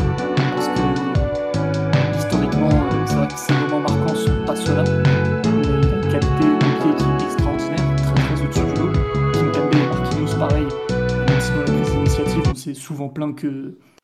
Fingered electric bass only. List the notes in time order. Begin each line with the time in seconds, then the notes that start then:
0.00 F#1
0.76 B1
1.54 G#1
2.32 B1
2.52 D2
2.91 G#1
3.10 D2
3.88 F#1
4.66 F#1
5.44 A1
5.64 C#2
5.83 muted fingered electric bass stroke
6.02 F#1
6.22 C#2
7.00 C#2
7.77 C#2
8.55 E2
8.75 G#1
9.14 C#2
9.33 G#1
9.92 B1
10.11 G#1
10.31 G#1
10.89 B1
11.67 D2
11.87 F#1
12.06 muted fingered electric bass stroke
12.26 B1
12.45 F#1